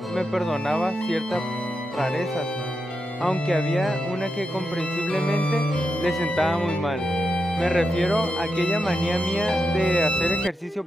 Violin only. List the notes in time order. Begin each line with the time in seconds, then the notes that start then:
0.04 C5
0.38 A5
1.02 C6
1.33 B5
1.96 A5
2.27 G5
2.89 F5
3.21 E5
3.85 E5
4.18 C6
4.80 E6
5.10 D6
5.73 C6
6.05 B5
6.68 A5
6.98 G5
7.61 E5
7.92 C6
8.55 E6
8.86 C6
9.48 G5
9.80 E6
10.43 G6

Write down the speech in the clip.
me perdonaba ciertas rarezas, aunque había una que comprensiblemente le sentaba muy mal. Me refiero a aquella manía mía de hacer ejercicio